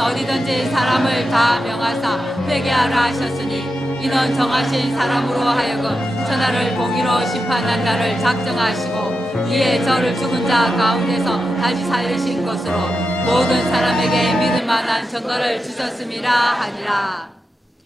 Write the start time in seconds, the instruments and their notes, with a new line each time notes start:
Already playing: grand piano A#2 F3 C#4 F4, cello A#2, viola C#4, violin F#5
0.04 grand piano C#4
0.20 violin F5
0.34 grand piano F3
0.63 grand piano C#4, violin D#5
0.92 grand piano F3
1.21 grand piano C#4
1.50 grand piano F4, violin C#5
1.79 grand piano C#4
2.08 grand piano F3
2.37 grand piano F#2, cello C#3, viola C#4, violin C5
2.66 grand piano C#4
2.81 violin A#4
2.94 grand piano C#3
3.22 grand piano F#4
3.52 grand piano C#4
3.81 grand piano C#3
4.11 grand piano C#4
4.41 grand piano C#3
4.73 grand piano C#4
5.02 grand piano F#4, violin C#5
5.32 grand piano C#4
5.60 grand piano C#3
5.88 grand piano A2, cello F3, viola C4, violin F5
6.18 grand piano C4
6.31 violin F#5
6.48 grand piano A3
6.75 grand piano F4, violin A5
7.04 grand piano C4
7.19 violin F#5
7.33 grand piano A3
7.62 grand piano A2, violin F5
7.90 grand piano C4
8.20 grand piano A3
8.49 grand piano F4, violin D#5
8.77 grand piano C4
9.06 grand piano A3
9.33 grand piano A#2, cello F3, viola C#4, violin C#5
9.62 grand piano C#4
9.75 violin A#4
9.90 grand piano F3
10.17 grand piano F4
10.44 grand piano C#4
10.72 grand piano F3
11.01 grand piano C#4
11.28 grand piano F3
11.57 grand piano C#4
11.84 grand piano F4
12.11 grand piano C#4
12.38 grand piano F3
12.65 grand piano F2, cello F3, viola D#4, violin F5
12.94 grand piano D#4
13.22 grand piano C3
13.49 grand piano F4
13.77 grand piano D#4
13.90 violin A#5
14.04 grand piano C3
14.31 grand piano D#4, violin A5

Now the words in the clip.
어디든지 사람을 다 명하사 회개하라 하셨으니 이는 정하신 사람으로 하여금 천하를 공의로 심판한 날을 작정하시고 이에 저를 죽은 자 가운데서 다시 살리신 것으로 모든 사람에게 믿을 만한 증거를 주셨음이라 하니라.